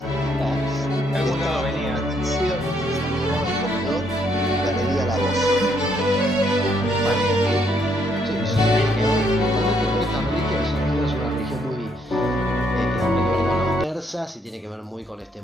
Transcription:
Already playing: C#3 A3 E4
0.02 E4 G4
0.06 C#2 C#3 G3 A3 E5
0.27 D4
0.49 G3 A3 E4 C#5
0.91 F#4 E5
1.13 G4
1.33 G3 A3 E4
1.59 D3
1.63 A3
1.68 D4
1.72 D2 F#4
1.76 D3 F#3 A3 D5
2.18 F#3 A3 F#4
2.43 E3
2.48 A3
2.52 C#4
2.57 E1 G4 A4
2.61 E2 A3 C#4 C#5
3.03 B4
3.23 A4
3.27 F#2
3.32 A3
3.36 D4
3.41 F#1 A4
3.45 F#2 A3 D4 F#4
3.66 E4
3.86 A3 D4 D5
4.08 E4
4.29 A3 D4 F#4
4.72 A3 C#5
4.97 F#2
5.01 C4
5.06 D4
5.10 C4 A4 B4
5.14 D4 D5
5.78 G2 A4
5.86 B3
5.90 D4
5.95 G1 G2 G4
5.99 B3 D4 B4 E5
6.20 C#5
6.41 B3 D4 B4
6.63 G2 G4
6.71 A#3
6.76 D4
6.80 A#3 D4 G4 D5
6.85 A#4
7.07 B4
7.27 A#3 D4 A#4 D5
7.49 F#4
7.70 A#3 D4 E4
8.13 E5
8.38 A2
8.43 A3
8.48 D4
8.52 A2 F#4
8.56 A1 A2 A3 D4 F#4 D5
8.78 G4
8.98 A3 D4 A4 C#5
9.20 A2 G4
9.28 A3
9.32 C#4
9.37 G4 B4
9.41 G3 C#4 F#4
10.08 E4
10.12 D3
10.16 A3
10.21 D4
10.25 F#4
10.29 D2 D3 F#3 A3 E4 A4
10.75 F#3 A3 D4
12.11 B1 B2 F#3 D4 F#4 B4 D5 F#5 B5, tam-tam
12.23 F#3
12.34 B3
12.46 D4
12.57 F#4
12.67 B4
12.79 D5
12.90 F#5
12.99 F#1 F#2 F#3 E4 A#4 C#5 A#5
13.11 C#3
13.22 A#3
13.34 E4
13.45 F#4
13.55 A#4
13.67 E5
13.78 F#5

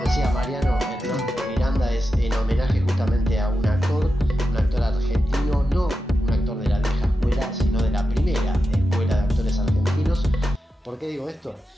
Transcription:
Already playing: C#3 F#3 A3 F#4
0.06 F#1 F#5 A5, kick, closed hi-hat
0.24 F#1, kick, open hi-hat
0.34 E5
0.43 closed hi-hat
0.62 F#1 F#5, kick, closed hi-hat
0.81 B5, snare, clap, closed hi-hat
1.00 B4, closed hi-hat
1.05 closed hi-hat
1.09 closed hi-hat
1.14 closed hi-hat
1.19 A5, closed hi-hat
1.28 cross-stick, snare
1.37 C#5 C#6, cross-stick, snare, clap, closed hi-hat
1.57 F#1 C#3 F#3 A3 F#4, kick
1.75 F#1, kick
2.13 F#1, kick
2.32 snare, clap
2.51 F#1, kick
2.70 F#2, kick
2.89 snare, clap
3.07 F#1, kick
3.26 F#1, kick
3.64 F#2, kick
3.83 snare, clap
4.02 F#1, kick
4.21 F#1, kick
4.30 cross-stick
4.40 snare, clap
4.58 F#1 F#3 A3, kick
4.77 F#1, kick
5.15 F#1, kick
5.34 snare, clap
5.53 F#1, kick
5.72 F#1, kick
5.91 snare, clap
6.09 F#1, kick
6.28 F#1, kick
6.66 F#1, kick
6.85 snare, clap
7.04 F#1, kick
7.23 F#1, kick
7.32 cross-stick, snare
7.42 cross-stick, snare, clap
7.60 F#1 C#3, kick, closed hi-hat
7.79 F#1, kick, closed hi-hat
7.98 closed hi-hat
8.17 F#1, kick, closed hi-hat
8.36 snare, clap, closed hi-hat
8.55 F#1, kick, closed hi-hat
8.64 closed hi-hat
8.74 F#2, kick, closed hi-hat
8.92 snare, clap, closed hi-hat
9.11 F#1, kick, closed hi-hat
9.30 F#1, kick, open hi-hat
9.49 closed hi-hat
9.68 F#2, kick, closed hi-hat
9.87 snare, clap, closed hi-hat
10.06 F#1, kick, closed hi-hat
10.15 closed hi-hat
10.24 F#1, kick, closed hi-hat
10.34 cross-stick
10.43 snare, clap, closed hi-hat

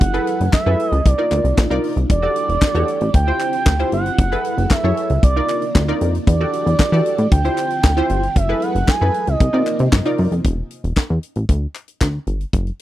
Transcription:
Already playing: E4 F#5
0.01 F#1 F#3 G#4 A4 B4, kick, closed hi-hat
0.13 E4 G#4 A4 B4, closed hi-hat
0.27 closed hi-hat
0.40 F#1, closed hi-hat
0.53 E5, kick, snare, clap
0.66 F#2 E4 G#4 A4 B4
0.80 closed hi-hat
0.90 C#2 D#5, closed hi-hat
1.06 C2 C3 A#3 D4 D#4 F4 D5, kick, closed hi-hat
1.18 D#4 F4 A#4 D5
1.31 D2, clap, closed hi-hat
1.44 C2, closed hi-hat
1.58 A#1, kick, snare, clap
1.70 C2 D#4 F4 A#4 D5
1.84 open hi-hat
1.96 C2, closed hi-hat
2.10 E1 E3 F#4 G4 A4 D5, kick, closed hi-hat
2.22 F#4 G4 A4 D5
2.36 closed hi-hat
2.49 E1, closed hi-hat
2.62 kick, snare, clap
2.75 E2 F#4 G4 A4 C#5, closed hi-hat
2.88 closed hi-hat
3.01 A1, closed hi-hat
3.14 D2 D3 C4 E4 F4 G5, kick, closed hi-hat
3.27 E4 F4 G4 C5
3.40 clap, closed hi-hat
3.53 closed hi-hat
3.66 D2, kick, snare, clap
3.79 E4 F4 G4 C5, closed hi-hat
3.92 G1 F#5, closed hi-hat
4.06 closed hi-hat
4.18 F#1 F#3 G#4 A4 B4, kick, closed hi-hat
4.32 E4 G#4 A4 B4, closed hi-hat
4.45 closed hi-hat
4.58 F#1, closed hi-hat
4.70 F#2 E5, kick, snare, clap
4.84 F#2 E4 G#4 A4 C#5
4.97 closed hi-hat
5.09 C#2, closed hi-hat
5.22 C2 C3 A#3 D4 D#4 F4 D5, kick, closed hi-hat
5.36 D#4 F4 A#4 D5
5.49 clap, closed hi-hat
5.62 closed hi-hat
5.75 D2, kick, snare, clap
5.88 D#4 F4 A#4 D5
6.01 F2, closed hi-hat
6.15 closed hi-hat
6.27 E2 E3 F#4 G4 A4 D5, kick, closed hi-hat
6.40 F#4 G4 A4 D5
6.53 closed hi-hat
6.66 E2, closed hi-hat
6.79 E3, kick, snare, clap
6.92 E3 F#4 G4 A4 D5, closed hi-hat
7.06 closed hi-hat
7.18 A2, closed hi-hat
7.32 D2 D3 C4 E4 F4 G5, kick, closed hi-hat
7.45 E4 F4 G4 C5, closed hi-hat
7.58 clap, closed hi-hat
7.70 closed hi-hat
7.84 D2, kick, snare, clap
7.97 E4 F4 G4 C5
8.09 G1, closed hi-hat
8.23 closed hi-hat
8.36 F#1 F#3 G#4 A4 B4 E5, kick, closed hi-hat
8.49 E4 G#4 A4 B4
8.62 F#5, closed hi-hat
8.75 F#1, closed hi-hat
8.88 F#2 G#5, kick, snare, clap
9.01 F#2 E4 G#4 A4 B4
9.14 closed hi-hat
9.27 C#2 D#5, closed hi-hat
9.40 C2 C3 A#3 C4 D#4 F4, kick, closed hi-hat
9.53 C3 D#4 F4 A#4 D5
9.67 clap, closed hi-hat
9.79 C3, closed hi-hat
9.92 G1, kick, snare, clap
10.05 D#4 F4 A#4 D5, closed hi-hat
10.18 F#2, open hi-hat
10.32 F2, closed hi-hat
10.45 E1, kick, closed hi-hat
10.71 closed hi-hat
10.84 E1, closed hi-hat
10.97 E2, kick, snare, clap
11.10 E2
11.23 closed hi-hat
11.35 A1, closed hi-hat
11.49 D2, kick, closed hi-hat
11.75 clap, closed hi-hat
11.88 closed hi-hat
12.01 D2, kick, snare, clap
12.27 G1, closed hi-hat
12.41 closed hi-hat
12.53 F#1, kick, closed hi-hat
12.67 closed hi-hat

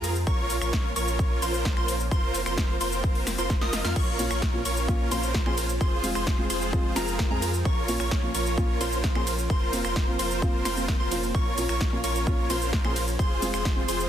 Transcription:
Already playing: F2 F3 G#3 C4 F4 A#4 A#5
0.04 open hi-hat, shaker
0.15 shaker
0.27 A#1 F3 A#3 C#4 F4 A#4 C#5 C#6, kick, shaker
0.50 open hi-hat, shaker
0.61 A#1 F4 A#4 C#5 C#6, finger snap, shaker
0.73 kick, snare, shaker
0.96 A#1 F4 A#4 C#5 C#6, open hi-hat, shaker
1.08 shaker
1.19 kick, shaker
1.42 A#1 F4 A#4 C5 C6, open hi-hat, shaker
1.54 shaker
1.65 kick, snare, shaker
1.77 A#1 F4 A#4 C5 C6, finger snap
1.88 open hi-hat, shaker
2.00 shaker
2.11 F1 F3 A#3 C4 F4 A#4 C5 C6, kick, shaker
2.35 open hi-hat, shaker
2.46 F1 F4 A#4 C5 C6, finger snap, shaker
2.58 kick, snare, shaker
2.81 F1 F4 A#4 C5 C6, open hi-hat, shaker
2.92 shaker
3.04 kick, shaker
3.15 open hi-hat
3.27 finger snap, snare, open hi-hat, shaker
3.38 F1 F4 A#4 C5 C6, shaker
3.50 kick, snare, shaker
3.61 F1 F4 A#4 D#5 D#6, snare
3.73 snare, open hi-hat, shaker
3.85 F2 F4 A#4 F5 F6, snare, shaker
3.96 A#1 A#3 C#4 F4 A#4 C#5 C#6, kick, crash, shaker
4.19 A#2 F3 A#3 C#4 F4, open hi-hat, ride, shaker
4.31 A#1 F4 A#4 C#5 C#6, finger snap, shaker
4.42 kick, snare, shaker
4.53 A#2 F3 A#3 C#4 F4
4.65 A#1 F4 A#4 C#5 C#6, open hi-hat, ride, shaker
4.77 shaker
4.88 A#2 F3 A#3 C#4 F4, kick, shaker
5.11 A#1 A#2 F3 A#3 C#4 F4 A#4 C5 C6, open hi-hat, ride, shaker
5.23 shaker
5.34 kick, snare, shaker
5.46 A#1 A#2 F3 A#3 C#4 F4 G#4 A#4 C5 C6, finger snap
5.58 open hi-hat, ride, shaker
5.69 shaker
5.81 F1 G#3 C4 F4 G#4 C5 C6, kick, shaker
6.03 F3 G#3 C4 F4, open hi-hat, ride, shaker
6.15 F1 F4 G#4 C5 C6, finger snap, shaker
6.27 kick, snare, shaker
6.38 F3 G#3 C4 F4
6.50 F1 F4 G#4 C5 C6, open hi-hat, ride, shaker
6.62 shaker
6.72 F3 G#3 C4 F4, kick, shaker
6.96 F1 F3 G#3 C4 F4 G#4 A#4 A#5, finger snap, snare, open hi-hat, ride, shaker
7.08 shaker
7.19 kick, snare, shaker
7.30 F2 F3 G#3 C4 F4 G#4 A#4 A#5
7.42 open hi-hat, ride, shaker
7.54 shaker
7.65 A#1 A#3 C#4 F4 A#4 C#5 C#6, kick, shaker
7.88 A#2 F3 A#3 C#4 F4, open hi-hat, ride, shaker
8.00 A#1 F4 A#4 C#5 C#6, finger snap, shaker
8.11 kick, snare, shaker
8.22 A#2 F3 A#3 C#4 F4
8.35 A#1 F4 A#4 C#5 C#6, open hi-hat, ride, shaker
8.46 shaker
8.57 A#2 F3 A#3 C#4 F4, kick, shaker
8.80 A#1 A#2 F3 A#3 C#4 F4 A#4 C5 C6, open hi-hat, ride, shaker
8.92 shaker
9.04 kick, snare, shaker
9.15 A#1 A#2 F3 A#3 C#4 F4 G#4 A#4 C5 C6, finger snap
9.27 open hi-hat, ride, shaker
9.39 shaker
9.50 F1 C4 F4 A#4 C5 C6, kick, shaker
9.73 F3 A#3 C4 F4, open hi-hat, ride, shaker
9.85 F1 F4 A#4 C5 C6, finger snap, shaker
9.96 kick, snare, shaker
10.07 F3 A#3 C4 F4
10.19 F1 F4 A#4 C5 C6, open hi-hat, ride, shaker
10.31 shaker
10.42 F3 A#3 C4 F4, kick, shaker
10.65 F1 F4 A#4 C5 C6, finger snap, snare, open hi-hat, ride, shaker
10.76 F3 A#3 C4 F4, shaker
10.88 kick, snare, shaker
11.00 F1 F4 A#4 C5 C6
11.11 A#2 F3 A#3 C#4 F4, open hi-hat, ride, shaker
11.23 shaker
11.35 A#1 C#4 F4 A#4 C#5 C#6, kick, shaker
11.57 A#2 F3 A#3 C#4 F4, open hi-hat, ride, shaker
11.69 A#1 F4 A#4 C#5 C#6, finger snap, shaker
11.81 kick, snare, shaker
11.92 A#2 F3 A#3 C#4 F4
12.04 A#1 F4 A#4 C#5 C#6, open hi-hat, ride, shaker
12.15 shaker
12.26 A#2 F3 A#3 C#4 F4, kick, shaker
12.49 A#1 A#2 F3 A#3 C#4 F4 A#4 C5 C6, open hi-hat, ride, shaker
12.62 shaker
12.73 kick, snare, shaker
12.84 A#1 A#2 F3 A#3 C#4 F4 G#4 A#4 C5 C6, finger snap
12.96 open hi-hat, ride, shaker
13.08 shaker
13.19 F1 F3 G#3 C4 F4 G#4 C5 C6, kick, shaker
13.42 F3 G#3 C4 F4, open hi-hat, ride, shaker
13.54 F1 F4 G#4 C5 C6, finger snap, shaker
13.65 kick, snare, shaker
13.76 F3 G#3 C4 F4
13.88 F1 F4 G#4 C5 C6, open hi-hat, ride, shaker
14.00 shaker

